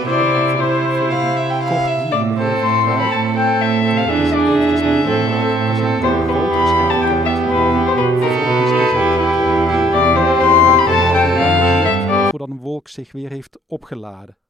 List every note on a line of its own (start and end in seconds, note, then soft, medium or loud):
0.07 1.87 C3 soft
0.07 0.58 E4 soft
0.07 0.53 C5 soft
0.07 0.61 D5 medium
0.58 1.88 E4 soft
0.58 1.12 C5 soft
0.58 1.61 C5 medium
1.10 1.37 F5 soft
1.36 1.51 E5 soft
1.50 1.62 G5 soft
1.63 1.89 F5 soft
1.87 2.12 E5 soft
2.11 2.55 A2 soft
2.11 2.20 D5 medium
2.37 2.85 C4 soft
2.37 2.85 A4 soft
2.37 2.64 C5 soft
2.61 3.05 A2 soft
2.61 2.99 C6 medium
2.86 3.34 C4 soft
2.86 3.35 A4 soft
3.00 3.11 B5 medium
3.11 3.54 A2 soft
3.11 3.20 A5 medium
3.36 3.84 C4 soft
3.36 3.84 A4 soft
3.36 3.63 G5 medium
3.59 4.03 A2 soft
3.59 3.99 E5 medium
3.84 4.09 C4 soft
3.84 4.08 A4 soft
3.97 4.10 F5 medium
4.08 4.51 E2 soft
4.08 4.32 D4 soft
4.08 4.32 G#4 soft
4.08 4.35 E5 medium
4.33 4.81 D4 soft
4.33 4.81 G#4 soft
4.33 4.58 D5 medium
4.56 5.00 E2 soft
4.56 5.77 E5 medium
4.82 5.06 D4 soft
4.82 5.06 G#4 soft
5.05 5.49 A2 soft
5.05 5.30 C4 soft
5.05 5.30 A4 soft
5.30 5.78 C4 soft
5.30 5.78 A4 soft
5.54 5.97 A2 medium
5.79 6.03 C4 soft
5.79 6.03 A4 soft
6.02 6.45 E2 medium
6.02 6.27 B3 soft
6.02 6.28 G4 soft
6.02 6.11 C5 medium
6.27 6.75 B3 soft
6.27 6.76 G4 soft
6.27 6.36 B4 soft
6.51 6.94 E2 medium
6.51 6.92 B5 medium
6.76 7.24 B3 soft
6.76 7.24 G4 soft
6.90 7.01 A5 medium
7.00 7.43 E2 medium
7.00 7.10 G5 medium
7.25 7.73 B3 soft
7.25 7.73 G4 soft
7.25 7.33 E5 medium
7.49 7.92 E2 medium
7.49 7.85 B4 medium
7.73 7.97 B3 soft
7.73 7.98 G4 soft
7.87 7.91 C5 medium
7.97 8.41 B2 medium
7.97 8.05 B4 medium
8.22 8.70 D#4 soft
8.22 8.71 A4 soft
8.22 8.30 A#4 medium
8.46 8.89 B2 medium
8.46 9.66 B4 medium
8.71 8.95 D#4 soft
8.71 8.95 A4 soft
8.95 9.38 E2 medium
8.95 9.19 E4 medium
8.95 9.20 G4 medium
9.19 9.67 E4 soft
9.19 9.67 G4 soft
9.44 9.86 E2 medium
9.68 9.91 E4 soft
9.68 9.92 G4 soft
9.92 10.34 E2 medium
9.92 10.17 D5 medium
10.16 10.63 C4 medium
10.16 10.63 G4 soft
10.16 10.42 C5 medium
10.40 10.82 E2 medium
10.40 10.80 C6 medium
10.64 10.87 C4 medium
10.64 10.87 G4 soft
10.78 10.89 B5 medium
10.88 11.30 F2 medium
10.88 11.11 C4 soft
10.88 11.11 A4 medium
10.88 11.12 A5 medium
11.12 11.60 C4 medium
11.12 11.60 A4 soft
11.12 11.22 G5 medium
11.36 11.79 F2 medium
11.36 11.84 F5 medium
11.60 11.84 C4 soft
11.60 11.84 A4 medium
11.84 12.26 G2 medium
11.84 11.93 E5 medium
12.08 12.31 B3 soft
12.08 12.31 G4 medium
12.08 12.31 D5 medium